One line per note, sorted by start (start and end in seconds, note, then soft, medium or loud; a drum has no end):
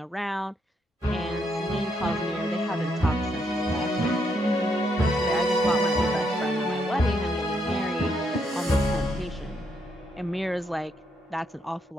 1.03 1.11 C#2 soft
1.03 1.66 E3 soft
1.03 1.35 G#3 medium
1.03 2.98 E4 soft
1.03 2.32 G#4 medium
1.03 2.98 G#4 soft
1.03 2.99 G#4 soft
1.03 2.98 C#5 soft
1.03 2.98 E5 soft
1.03 2.99 E5 soft
1.03 2.33 G#5 soft
1.03 taiko soft
1.68 1.76 C#2 soft
1.68 2.03 G#3 soft
1.68 1.79 G#3 soft
2.02 2.10 C#2 soft
2.02 2.36 F#3 soft
2.02 2.34 G#3 soft
2.02 taiko soft
2.36 2.69 G#3 soft
2.36 3.02 E4 medium
2.36 3.01 E5 soft
2.69 3.02 E3 soft
3.00 3.09 D#2 medium
3.00 3.34 F#3 soft
3.00 3.34 B3 medium
3.00 4.31 D#4 medium
3.00 5.00 D#4 medium
3.00 6.99 F#4 medium
3.00 7.01 F#4 medium
3.00 5.00 B4 medium
3.00 4.97 B4 soft
3.00 4.35 D#5 medium
3.00 7.00 F#5 medium
3.00 6.96 F#5 soft
3.00 taiko medium
3.33 3.67 G#3 medium
3.67 3.75 D#2 soft
3.67 4.34 F#3 medium
3.67 3.77 B3 soft
3.98 4.06 D#2 medium
3.98 4.32 B3 medium
4.33 4.99 G#3 medium
4.33 4.85 C#4 medium
4.33 4.84 C#5 medium
4.83 5.01 B3 medium
4.83 5.00 B4 medium
4.99 5.07 D2 medium
4.99 5.33 F#3 medium
4.99 5.31 A3 medium
4.99 7.00 D4 medium
4.99 6.33 B4 loud
4.99 6.96 D5 medium
4.99 7.00 A5 medium
4.99 6.30 B5 medium
4.99 taiko medium
5.33 5.67 A3 medium
5.65 5.73 D2 soft
5.65 5.76 F#3 soft
5.65 5.99 G#3 medium
5.96 6.04 D2 medium
5.96 6.32 F#3 medium
6.00 6.31 A3 medium
6.33 6.66 A3 medium
6.33 7.00 A4 medium
6.33 7.00 A5 medium
6.65 6.99 F#3 soft
6.98 7.06 E2 medium
6.98 8.70 E3 medium
6.98 7.31 G#3 medium
6.98 7.61 G#3 soft
6.98 8.70 B3 medium
6.98 8.66 G#4 medium
6.98 8.33 G#4 medium
6.98 8.69 G#4 medium
6.98 8.67 B4 soft
6.98 8.70 E5 soft
6.98 8.34 G#5 medium
6.98 8.69 G#5 medium
6.98 taiko medium
6.98 cymbal swell soft
7.66 7.74 E2 soft
7.66 7.74 G#3 soft
7.66 7.99 B3 soft
8.00 8.08 E2 medium
8.00 8.33 G#3 soft
8.00 8.35 D#4 medium
8.00 taiko high medium
8.35 8.70 C#4 soft
8.35 taiko high medium
8.68 9.08 C#2 medium
8.68 9.08 G#3 medium
8.68 9.08 C#4 medium
8.68 9.01 C#4 medium
8.68 9.08 E4 medium
8.68 9.01 E4 medium
8.68 9.08 G#4 medium
8.68 9.01 G#4 medium
8.68 9.08 C#5 medium
8.68 9.00 C#5 medium
8.68 9.01 G#5 medium
8.68 taiko medium
8.68 impact medium